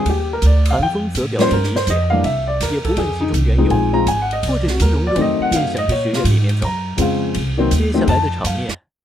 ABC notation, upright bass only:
X:1
M:4/4
L:1/8
Q:"Swing" 1/4=165
K:Fphr
V:1 name="Upright bass" clef=bass
E,,2 =D,,2 F,,2 =A,,2 | =G,,2 F,,2 C,,2 =E,,2 | F,,2 C,,2 B,,,2 A,,,2 | C,,2 E,,2 F,, z G,,2 |
B,,2 A,,2 G,,2 F,,2 | C,,2 E,,2 F,,2 G,, z |]